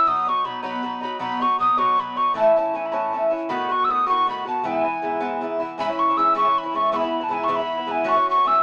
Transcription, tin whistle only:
0.08 D#6
0.29 C#6
0.45 B5
0.64 B5
1.03 B5
1.21 B5
1.42 C#6
1.60 D#6
1.78 C#6
2.00 B5
2.17 C#6
2.37 A5
2.56 A5
2.76 G#5
2.86 B5
2.93 A5
3.49 B5
3.72 C#6
3.85 E6
3.91 D#6
4.09 C#6
4.30 B5
4.48 A5
4.66 G#5
5.80 B5
5.99 C#6
6.17 E6
6.37 C#6
6.58 B5
6.76 C#6
6.93 B5 C#6
7.24 A5
7.33 G#5
7.44 C#6
7.52 B5 C#6
7.91 G#5
8.09 C#6
8.30 C#6
8.48 E6

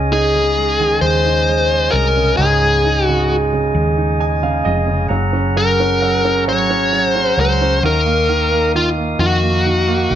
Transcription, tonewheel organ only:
Already playing: G#4 D#5 G#5
5.08 F#5 A#5
7.83 D#4 F5 D#6

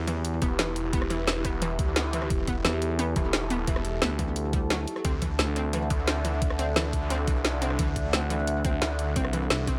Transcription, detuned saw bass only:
0.42 E1
1.79 D2
2.30 E1
3.16 E1
3.67 E1
5.05 D2
5.22 D2
5.90 D2
7.79 D2
7.96 D2
8.82 D2
9.50 C2

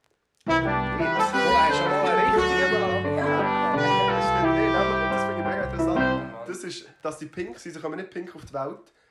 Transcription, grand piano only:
0.48 E3 E4 E5
0.65 G3 G4 D5
0.99 E3 E4 E5
1.15 G3 G4 C5
1.32 G3 C4 G4
1.67 D3 D4 D5
2.01 F#3 F#4 A4
2.35 F#3 F#4 A4
2.70 F#3 F#4 A4
3.04 D3 D4 D5
3.21 D3 D4 D5
3.38 G3 G4 B4
3.73 D3 D4 D5
3.90 G3 G4 B4
4.07 G3 G4 B4
4.41 E3 E4 E5
4.76 G3 G4 C5
5.11 G3 G4 C5
5.45 G3 G4 C5
5.79 E3 E4 E5
5.96 C3 G3 C4 E4 G4 C5

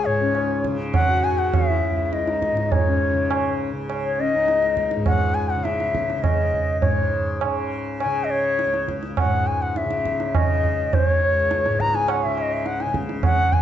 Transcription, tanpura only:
Already playing: C#2 C#3
0.06 G#2
0.68 C#3
1.31 C#3
1.90 C#2
2.52 G#2
3.14 C#3
3.74 C#3
4.35 C#2
4.96 G#2
5.56 C#3
6.17 C#3
6.82 G#2
7.45 C#3
8.06 C#3
8.66 C#2
9.25 G#2
9.85 C#3
10.45 C#3
11.06 C#2
11.66 G#2
12.26 C#3
12.86 C#3
13.46 C#2

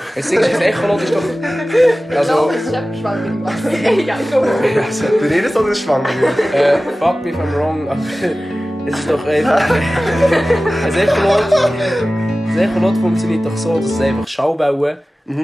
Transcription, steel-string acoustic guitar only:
0.35 E3
0.64 E4
0.92 D4
1.22 B4
1.51 D4
1.80 E4
2.09 B4
2.39 D4
2.67 A2
2.97 C#4
3.26 A3
3.55 A4
3.84 A3
4.13 C#4
4.43 G4
4.57 A4
4.71 A3
5.00 G3
5.30 D4
5.59 B3
5.88 F#4
6.17 B3
6.46 D4
6.76 F#4
7.05 B3
7.33 F#2
7.63 C#4
7.92 A3
8.21 F#4
8.50 A3
8.79 C#4
9.08 F#4
9.37 A3
9.67 E3
9.95 D4
10.24 B3
10.53 G4
10.83 B3
11.12 D4
11.41 G4
11.70 B3
11.99 A2
12.29 C#4
12.58 A3
12.87 A4
13.16 A3
13.46 C#4
13.75 G4
13.89 A4
14.05 A3

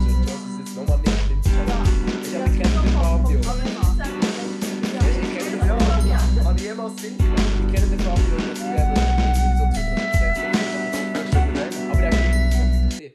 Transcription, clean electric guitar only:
Already playing: G3 B3 D4 F#4
1.46 G3 B3 D4 G4
1.84 G3 B3 D4 F#4
4.04 G3 B3 D4 F#4
5.02 G3 B3 D4 F#4
7.19 G3 B3 D4 F#4
8.17 G3 B3 D4 F#4
10.36 G3 B3 D4 F#4
11.33 G3 B3 D4 F#4

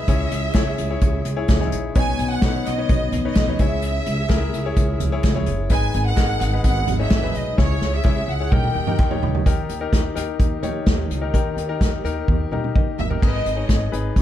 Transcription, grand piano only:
Already playing: D#4 G#4 A#4
0.08 C#3 E4 G#4 C#5
0.55 E4 G#4 C#5
0.90 E4 G#4 C#5
1.36 E4 G#4 C#5
1.60 D#4 G#4 C#5
1.66 E4
1.96 B2 D#4 B4 C#5
2.43 D#4 B4 C#5
2.78 D#4 B4 C#5
3.25 D#4 B4 C#5
3.48 D#4 B4 C#5
3.60 C#3 E4 G#4 C#5
4.29 E4 G#4 A#4
4.65 E4 G#4 C#5
5.12 E4 G#4 C#5
5.36 E4 G#4 C#5
5.71 G#2 D#4 G#4 B4
6.18 D#4 G#4 A#4
6.53 D#4 G#4 B4
6.99 D#4 G#4 C#5
7.23 D#4 G#4 B4
7.57 C#3 E4 G#4 C#5
8.04 E4 G#4 C#5
8.40 E4 G#4 C#5
8.52 D#3 D#4 G4 A#4
8.88 D#4 G4 A#4
9.10 D#4 G4 C#5
9.46 D#3 D#4 G4 A#4
9.81 D#4 G4 A#4
10.15 D#4 G4 A#4
10.63 D#4 G4 C#5
11.21 D#4 G4 A#4
11.34 D#3 D#4 G4 A#4
11.69 D#4 G4 A#4
12.04 D#4 G4 A#4
12.52 D#4 G4 A#4 A#5
12.75 D#5
13.10 D#4 G4 A#4
13.21 G#2 D#4 G#4 A#4
13.27 B4
13.56 D#4 G#4 C#5
13.92 D#4 G#4 B4

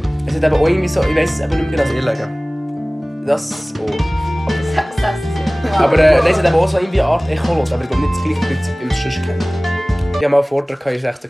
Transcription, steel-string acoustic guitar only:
Already playing: A3 D4 F4
0.03 D3 A4
0.28 D4
0.77 A3
1.04 D4
1.28 A2
1.53 F4
1.78 D4
2.02 D3 C4
2.15 D4
2.28 D4
2.77 A3
3.02 D4
3.26 A2
3.51 D4
3.75 A4

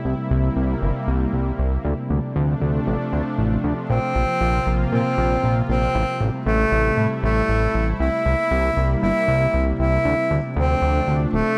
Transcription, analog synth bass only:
0.05 C2
0.31 C2
0.56 C2
0.82 G1
1.08 C2
1.33 C2
1.59 C2
1.85 D2
2.10 D2
2.36 D2
2.61 D2
2.87 A1
3.13 D2
3.38 A1
3.64 D2
3.90 A#1
4.15 A#1
4.41 A#1
4.67 A#1
4.92 A#2
5.18 A#1
5.43 A#1
5.69 A#1
5.95 A1
6.21 A1
6.46 A1
6.72 A1
6.97 A2
7.23 A1
7.49 A1
7.74 A1
8.00 C2
8.26 C2
8.51 C2
8.77 C2
9.03 G1
9.28 C2
9.54 C2
9.79 C2
10.05 D2
10.31 D2
10.56 D2
10.82 D2
11.08 D2
11.33 D1

